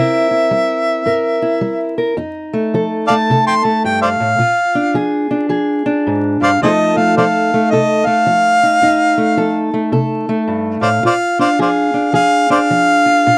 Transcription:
0.00 0.46 C3 medium
0.00 2.14 C4 medium
0.00 0.30 E4 medium
0.00 1.05 A#4 medium
0.00 1.96 E5 medium
0.31 1.41 E4 medium
0.51 1.02 G3 medium
1.06 1.57 G2 medium
1.06 1.96 A#4 medium
1.42 2.15 E4 medium
1.61 2.12 G3 medium
1.98 2.15 A#4 medium
2.17 2.68 F2 medium
2.17 4.36 D#4 medium
2.53 3.08 A3 medium
2.74 3.24 F3 medium
2.74 3.29 A4 medium
3.07 3.64 A3 medium
3.07 3.14 D5 medium
3.07 3.14 F5 medium
3.07 3.44 A5 loud
3.30 3.80 C3 medium
3.30 4.37 A4 medium
3.47 3.55 G5 medium
3.47 3.54 A5 medium
3.47 3.66 C6 medium
3.64 4.39 A3 medium
3.64 3.82 A5 medium
3.84 4.18 G2 medium
3.84 4.02 G5 medium
4.02 4.09 C5 medium
4.02 4.10 D5 medium
4.02 5.09 F5 medium
4.20 4.38 A2 medium
4.38 4.90 A#2 medium
4.38 6.63 F4 medium
4.75 5.29 D4 medium
4.94 5.45 F3 medium
4.94 5.49 G#4 medium
5.31 5.85 D4 medium
5.49 6.01 F3 medium
5.49 6.58 G#4 medium
5.86 6.59 D4 medium
6.07 6.40 G#2 medium
6.41 6.61 G2 medium
6.41 6.50 C5 medium
6.41 6.50 D5 medium
6.41 6.61 F5 loud
6.62 7.12 F2 medium
6.62 7.17 F3 medium
6.62 6.96 A3 medium
6.62 8.62 D#4 medium
6.62 6.69 G#4 medium
6.62 7.18 A4 medium
6.62 6.71 C5 medium
6.62 6.99 D#5 medium
6.97 7.54 A3 medium
6.97 7.16 F5 medium
7.17 7.68 F3 medium
7.17 7.73 A4 medium
7.17 7.25 C5 medium
7.17 7.24 D5 medium
7.17 7.72 F5 medium
7.54 8.06 A3 medium
7.71 8.23 C3 medium
7.71 8.81 A4 medium
7.71 8.07 D#5 medium
8.06 9.16 A3 medium
8.06 9.68 F5 loud
8.26 8.78 F3 medium
8.63 8.80 D#4 medium
8.82 9.33 F2 medium
8.82 11.02 D#4 medium
9.18 9.72 A3 medium
9.37 9.89 F3 medium
9.37 9.91 A4 medium
9.74 10.28 A3 medium
9.92 10.44 C3 medium
9.92 11.01 A4 medium
10.29 11.04 A3 medium
10.48 10.81 G2 medium
10.81 11.03 A2 medium
10.81 10.89 C5 medium
10.81 10.88 D5 medium
10.81 11.03 F5 medium
11.03 11.55 A#2 medium
11.03 13.05 F4 medium
11.03 11.14 C5 medium
11.03 11.14 D5 medium
11.03 11.39 F5 medium
11.39 11.93 D4 medium
11.39 11.49 C5 medium
11.39 11.48 D5 medium
11.39 11.60 F5 medium
11.59 12.10 F3 medium
11.59 12.13 G#4 medium
11.59 11.68 C5 soft
11.59 11.70 D5 soft
11.59 12.14 F5 medium
11.94 12.50 D4 medium
12.13 12.65 F3 medium
12.13 13.30 G#4 medium
12.13 12.48 F5 medium
12.50 13.37 D4 medium
12.50 12.59 C5 medium
12.50 12.59 D5 medium
12.50 13.37 F5 loud
12.71 13.21 F3 medium
13.06 13.27 F4 medium
13.27 13.37 A#2 medium
13.27 13.37 F4 medium

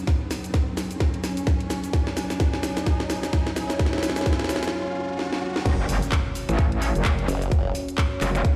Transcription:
0.00 5.62 F#3 medium
0.00 5.61 C#4 medium
0.00 5.62 C#5 medium
0.00 5.62 G#5 medium
0.00 riser medium
0.07 kick loud
0.07 snare medium
0.07 closed hi-hat medium
0.07 cabasa soft
0.31 snare medium
0.31 open hi-hat loud
0.31 cabasa medium
0.44 closed hi-hat soft
0.44 cabasa soft
0.54 kick loud
0.54 snare medium
0.54 closed hi-hat medium
0.54 cabasa soft
0.77 snare medium
0.77 open hi-hat medium
0.77 cabasa medium
0.91 closed hi-hat medium
0.91 cabasa soft
1.00 kick loud
1.00 snare medium
1.00 closed hi-hat medium
1.00 cabasa soft
1.14 closed hi-hat soft
1.24 snare medium
1.24 open hi-hat loud
1.24 cabasa medium
1.37 closed hi-hat medium
1.37 cabasa soft
1.47 kick loud
1.47 snare medium
1.47 closed hi-hat medium
1.47 cabasa soft
1.60 closed hi-hat soft
1.70 snare medium
1.70 open hi-hat medium
1.70 cabasa medium
1.84 closed hi-hat medium
1.84 cabasa soft
1.93 kick loud
1.93 snare medium
1.93 closed hi-hat medium
1.93 cabasa soft
2.07 snare medium
2.17 snare medium
2.17 open hi-hat loud
2.17 cabasa medium
2.30 snare medium
2.30 closed hi-hat medium
2.30 cabasa soft
2.40 kick loud
2.40 snare loud
2.40 closed hi-hat medium
2.40 cabasa soft
2.54 snare medium
2.63 snare medium
2.63 open hi-hat medium
2.63 cabasa medium
2.77 snare medium
2.77 closed hi-hat medium
2.77 cabasa soft
2.86 kick loud
2.86 snare loud
2.86 closed hi-hat medium
2.86 cabasa soft
3.00 snare medium
3.00 closed hi-hat soft
3.10 snare loud
3.10 open hi-hat loud
3.10 cabasa medium
3.23 snare medium
3.23 closed hi-hat medium
3.23 cabasa medium
3.33 kick loud
3.33 snare loud
3.33 closed hi-hat medium
3.33 cabasa soft
3.47 snare medium
3.47 closed hi-hat soft
3.56 snare loud
3.56 open hi-hat medium
3.56 cabasa medium
3.70 snare medium
3.70 closed hi-hat medium
3.70 cabasa soft
3.79 kick loud
3.79 snare loud
3.79 closed hi-hat medium
3.79 cabasa soft
3.86 snare medium
3.93 snare medium
3.98 snare medium
4.03 snare loud
4.03 open hi-hat loud
4.03 cabasa medium
4.10 snare medium
4.16 snare medium
4.16 closed hi-hat medium
4.16 cabasa soft
4.21 snare medium
4.26 kick loud
4.26 snare loud
4.26 closed hi-hat medium
4.26 cabasa soft
4.33 snare medium
4.40 snare medium
4.40 closed hi-hat soft
4.44 snare medium
4.49 snare loud
4.49 open hi-hat medium
4.49 cabasa medium
4.56 snare medium
4.63 snare medium
4.63 closed hi-hat medium
4.63 cabasa soft
4.68 snare medium
5.19 snare medium
5.33 snare medium
5.56 snare medium
5.66 6.00 F#1 loud
5.66 8.55 C#4 medium
5.66 8.55 F#4 medium
5.66 8.55 C#5 medium
5.66 kick loud
5.66 closed hi-hat medium
5.66 crash loud
5.66 impact medium
5.66 cabasa soft
5.89 open hi-hat loud
5.89 cabasa medium
6.02 closed hi-hat medium
6.02 cabasa soft
6.12 kick loud
6.12 clap loud
6.12 closed hi-hat medium
6.12 cabasa soft
6.35 open hi-hat loud
6.35 cabasa medium
6.49 6.93 A1 loud
6.49 finger snap medium
6.49 closed hi-hat medium
6.49 cabasa soft
6.59 kick loud
6.59 closed hi-hat medium
6.59 cabasa soft
6.72 closed hi-hat soft
6.82 open hi-hat loud
6.82 cabasa medium
6.95 7.27 F#1 loud
6.95 closed hi-hat medium
6.95 cabasa soft
7.05 kick loud
7.05 clap loud
7.05 closed hi-hat medium
7.05 cabasa soft
7.19 closed hi-hat soft
7.28 7.73 F#1 loud
7.28 open hi-hat medium
7.28 cabasa medium
7.42 closed hi-hat medium
7.42 cabasa soft
7.52 kick loud
7.52 closed hi-hat medium
7.52 cabasa soft
7.75 open hi-hat loud
7.75 cabasa medium
7.88 closed hi-hat medium
7.88 cabasa soft
7.98 kick loud
7.98 clap loud
7.98 closed hi-hat medium
7.98 cabasa soft
8.21 8.43 F#1 loud
8.21 clap medium
8.21 open hi-hat loud
8.21 cabasa medium
8.35 finger snap medium
8.35 closed hi-hat medium
8.35 cabasa soft
8.45 kick loud
8.45 closed hi-hat medium
8.45 cabasa soft

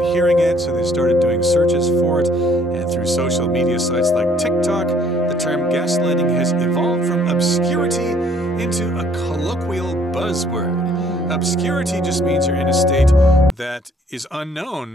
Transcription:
0.00 13.50 F2 medium
0.00 2.18 D#3 medium
0.00 13.50 F3 medium
0.00 7.91 F4 medium
0.00 7.91 C5 medium
0.00 2.22 F5 medium
1.90 7.91 D#5 medium
7.77 13.50 A#4 soft
7.93 13.50 F3 medium
9.04 13.50 F#5 medium
10.99 13.50 C#5 medium
12.98 13.50 C#2 medium

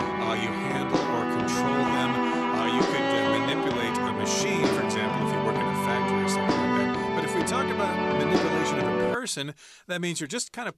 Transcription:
0.00 0.66 E2 medium
0.00 0.45 E3 medium
0.00 3.67 E3 medium
0.00 7.37 G3 medium
0.00 0.93 G3 medium
0.00 1.82 F#4 medium
0.00 kick medium
0.00 floor tom medium
0.46 0.91 E3 soft
0.70 1.36 E2 medium
0.70 floor tom medium
0.93 1.38 E3 medium
0.93 2.81 B3 loud
0.93 snare loud
1.40 1.83 B1 medium
1.40 1.84 E3 soft
1.40 kick medium
1.40 floor tom soft
1.86 3.67 E2 medium
1.86 2.31 E3 medium
1.86 3.69 G4 medium
1.86 floor tom medium
2.33 2.77 E3 soft
2.78 3.23 E3 medium
2.78 3.71 C#4 loud
2.78 snare loud
3.25 3.69 E3 soft
3.25 floor tom medium
3.48 floor tom medium
3.70 4.36 G1 medium
3.70 4.15 G3 medium
3.70 7.37 B3 medium
3.70 4.14 B3 loud
3.70 9.14 A4 medium
3.70 kick loud
3.70 floor tom medium
3.70 swell medium
4.17 4.61 G3 soft
4.17 5.57 A3 loud
4.40 5.05 G1 medium
4.40 floor tom medium
4.62 5.07 G3 soft
4.62 snare loud
5.09 5.57 D2 medium
5.09 5.54 G3 soft
5.09 floor tom medium
5.55 6.44 G1 medium
5.55 6.00 G3 medium
5.55 6.50 G3 loud
5.55 floor tom medium
6.02 6.47 G3 medium
6.48 6.91 B1 medium
6.48 6.93 G3 soft
6.48 6.97 B3 loud
6.48 snare loud
6.94 7.38 E1 medium
6.94 7.39 G3 medium
6.94 9.14 A3 medium
6.94 kick medium
6.94 floor tom soft
7.40 8.07 F#1 loud
7.40 7.85 F#3 medium
7.40 9.14 F#3 medium
7.40 9.14 D4 medium
7.40 kick medium
7.40 floor tom medium
7.87 8.32 F#3 soft
8.10 8.77 F#1 medium
8.10 floor tom medium
8.33 8.79 F#3 soft
8.33 snare loud
8.80 9.14 A1 medium
8.80 9.14 F#3 medium
8.80 kick medium
8.80 floor tom soft

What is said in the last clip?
Uh, you handle or control them. Uh, you could uh, manipulate a machine, for example, if you work in a factory or something like that. But if we talk about manipulation of a person, that means you're just kind of